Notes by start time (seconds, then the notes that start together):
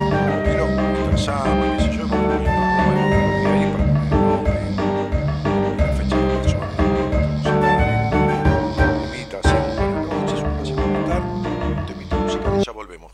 Already playing: G3 A#5
0.11 G1 D3 D4 G4 A#4 G5, bombo rim, high conga, short guiro
0.28 C3 D#5, short guiro
0.45 C2, bombo low, cowbell, low conga, long guiro
0.61 high conga
0.78 D#4 G4 C5, bombo rim, high conga, short guiro
0.95 short guiro
1.12 G2, bombo low, cowbell, low conga, long guiro
1.28 bombo rim
1.45 C2 D#4 G4 C5 G5, bombo rim, high conga, short guiro
1.61 short guiro
1.78 D2, bombo low, cowbell, long guiro
1.95 high conga
2.12 D3 D4 F#4 A4 F#5, bombo rim, high conga, short guiro
2.29 D#3 G5, short guiro
2.45 A1 F#3 A5, bombo low, cowbell, low conga, long guiro
2.62 bombo rim
2.78 D2 D4 F#4 C5, bombo rim, high conga, low timbale, short guiro
2.95 G3 A#5, short guiro
3.12 G1, bombo low, cowbell, low conga, long guiro
3.28 high conga
3.45 D4 G4 A#4, bombo rim, high conga, short guiro
3.62 short guiro
3.78 D2, bombo low, cowbell, low conga, long guiro
3.95 bombo rim
4.11 G1 D4 G4 A4, bombo low, bombo rim, high conga, low conga, short guiro
4.28 short guiro
4.45 G1, bombo low, cowbell, long guiro
4.62 high conga
4.78 D4 G4 A#4, bombo rim, high conga, short guiro
4.96 short guiro
5.12 D2, bombo low, cowbell, low conga, long guiro
5.28 bombo rim
5.45 G1 D4 G4 A#4, bombo rim, high conga, short guiro
5.62 short guiro
5.78 C2, bombo low, cowbell, low conga, long guiro
5.95 high conga
6.11 D#4 G4 C5, bombo rim, high conga, short guiro
6.29 short guiro
6.45 G2, bombo low, cowbell, low conga, long guiro
6.62 bombo rim
6.78 C2 D#4 G4 C5, bombo low, bombo rim, high conga, low conga, short guiro
6.95 short guiro
7.12 D2, bombo low, cowbell, long guiro
7.45 D3 D4 F#4 A4 G5, bombo rim, high conga, short guiro
7.61 F#3 A5, short guiro
7.78 A1 D3 F#5, bombo low, cowbell, low conga, long guiro
8.11 D2 D3 D4 F#4 A4 F#5, bombo rim, high conga, short guiro
8.28 D3 G5, short guiro
8.44 G1 D3 D4 G4 A#4 G5, bombo low, low conga, high timbale, long guiro
8.77 G1 D3 D4 G4 A#4 G5, bombo low, low conga, high timbale, long guiro
9.44 G1 D3 D4 G4 A#4 G5, bombo low, low conga, high timbale, long guiro
9.78 G1 G3, bombo low, bombo rim, high conga, long guiro
9.94 D#3
10.11 D3 D4 G4 A#4, bombo rim, high conga, short guiro
10.27 A#1 D3, bombo rim, short guiro
10.44 D2, bombo rim, high conga, long guiro
10.61 C3
10.77 D2 D3 D4 G4 C5, bombo low, bombo rim, high conga, short guiro
10.94 D#3, bombo rim, short guiro
11.11 A#1 F3, bombo low, bombo rim, high conga, long guiro
11.27 high conga
11.44 D4 F4 A#4, bombo rim, high conga, short guiro
11.60 D2, bombo rim, high conga, short guiro
11.77 F2, bombo rim, high conga, long guiro
12.11 A1 D4 F4 A4, bombo low, bombo rim, high conga, short guiro
12.28 bombo rim, short guiro
12.44 G1 G3, bombo low, bombo rim, high conga, long guiro